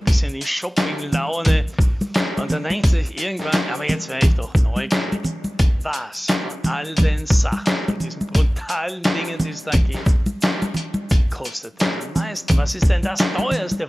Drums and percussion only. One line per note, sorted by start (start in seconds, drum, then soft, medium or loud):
0.07 kick loud
0.07 closed hi-hat medium
0.07 shaker medium
0.29 shaker soft
0.41 closed hi-hat soft
0.41 shaker soft
0.62 shaker soft
0.77 snare loud
0.77 closed hi-hat medium
0.77 shaker medium
0.99 shaker soft
1.12 high conga soft
1.12 low conga medium
1.12 shaker medium
1.12 shaker soft
1.33 shaker medium
1.45 kick medium
1.45 closed hi-hat medium
1.45 high conga soft
1.45 low conga medium
1.45 shaker medium
1.67 shaker soft
1.79 kick medium
1.79 shaker soft
2.01 high conga medium
2.01 shaker soft
2.14 snare loud
2.14 closed hi-hat medium
2.14 shaker medium
2.37 high conga medium
2.37 shaker soft
2.49 low conga medium
2.49 shaker medium
2.49 shaker soft
2.70 high conga medium
2.70 shaker soft
2.84 kick loud
2.84 closed hi-hat medium
2.84 shaker medium
3.06 shaker soft
3.18 closed hi-hat medium
3.18 shaker soft
3.37 snare soft
3.37 shaker soft
3.52 snare loud
3.52 closed hi-hat medium
3.52 shaker medium
3.75 shaker soft
3.88 high conga soft
3.88 low conga medium
3.88 shaker medium
3.88 shaker soft
4.09 shaker medium
4.21 kick medium
4.21 closed hi-hat medium
4.21 high conga soft
4.21 low conga medium
4.21 shaker medium
4.42 shaker soft
4.55 kick medium
4.55 shaker soft
4.76 high conga medium
4.76 shaker soft
4.91 snare loud
4.91 closed hi-hat medium
4.91 shaker medium
5.12 high conga medium
5.12 shaker soft
5.24 low conga medium
5.24 shaker soft
5.44 high conga medium
5.44 shaker soft
5.59 kick loud
5.59 closed hi-hat medium
5.59 shaker medium
5.80 shaker soft
5.93 closed hi-hat soft
5.93 shaker soft
6.13 shaker soft
6.28 snare medium
6.28 closed hi-hat medium
6.28 shaker medium
6.50 shaker soft
6.64 high conga soft
6.64 low conga medium
6.64 shaker medium
6.64 shaker soft
6.85 shaker soft
6.97 kick medium
6.97 closed hi-hat medium
6.97 high conga soft
6.97 low conga medium
6.97 shaker medium
7.18 shaker soft
7.30 kick medium
7.30 shaker soft
7.52 high conga medium
7.52 shaker soft
7.66 snare loud
7.66 closed hi-hat medium
7.66 shaker medium
7.88 high conga medium
7.88 shaker soft
8.00 low conga medium
8.00 shaker soft
8.00 shaker medium
8.21 high conga medium
8.21 shaker soft
8.35 kick loud
8.35 closed hi-hat medium
8.35 shaker medium
8.56 shaker soft
8.69 closed hi-hat soft
8.69 shaker medium
8.69 shaker soft
8.88 shaker soft
9.04 snare loud
9.04 closed hi-hat medium
9.04 shaker medium
9.25 shaker soft
9.40 high conga soft
9.40 low conga medium
9.40 shaker soft
9.59 shaker soft
9.72 kick medium
9.72 closed hi-hat medium
9.72 high conga soft
9.72 low conga medium
9.72 shaker medium
9.92 snare soft
9.92 shaker soft
10.06 kick medium
10.06 shaker medium
10.08 shaker soft
10.26 high conga medium
10.26 shaker soft
10.41 snare loud
10.41 closed hi-hat medium
10.41 shaker medium
10.62 high conga medium
10.62 shaker soft
10.74 closed hi-hat medium
10.74 low conga medium
10.74 shaker soft
10.77 shaker soft
10.94 high conga medium
10.94 shaker soft
11.09 kick loud
11.09 closed hi-hat medium
11.09 shaker medium
11.31 shaker soft
11.44 closed hi-hat soft
11.44 shaker soft
11.63 shaker soft
11.79 snare loud
11.79 closed hi-hat medium
11.79 shaker medium
12.01 shaker soft
12.16 high conga soft
12.16 low conga medium
12.16 shaker soft
12.16 shaker medium
12.36 shaker soft
12.48 kick medium
12.48 closed hi-hat medium
12.48 high conga soft
12.48 low conga medium
12.48 shaker medium
12.69 shaker soft
12.82 kick medium
12.82 shaker soft
12.84 shaker soft
13.03 high conga medium
13.03 shaker soft
13.18 snare loud
13.18 closed hi-hat medium
13.18 shaker medium
13.38 high conga medium
13.38 shaker soft
13.51 low conga medium
13.51 shaker soft
13.53 shaker soft
13.71 high conga medium
13.71 shaker soft